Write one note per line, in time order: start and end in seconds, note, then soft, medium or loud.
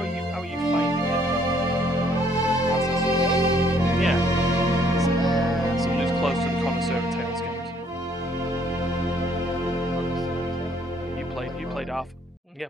0.00 0.24 F2 soft
0.00 0.24 A3 soft
0.00 0.23 C5 soft
0.00 0.48 F5 soft
0.49 7.56 F1 soft
0.49 7.56 F2 soft
0.49 3.77 A3 soft
0.49 1.01 D4 medium
0.49 2.12 D5 soft
0.49 2.11 F5 soft
1.05 2.16 C4 medium
2.14 2.71 A4 medium
2.14 3.77 C5 medium
2.14 3.81 C5 soft
2.71 3.81 G4 medium
3.81 5.58 A#3 medium
3.81 4.96 F4 medium
3.81 5.58 A#4 medium
3.81 5.62 C#5 medium
4.98 5.62 C#4 medium
5.61 7.56 A#3 soft
5.61 6.32 C4 medium
5.61 7.56 A#4 soft
5.61 7.59 F5 soft
6.31 7.90 A#3 soft
7.90 11.71 F1 soft
7.90 11.71 F2 soft
7.90 11.70 C4 soft
7.90 11.70 F4 soft
7.90 11.70 A4 soft
7.90 11.72 C5 soft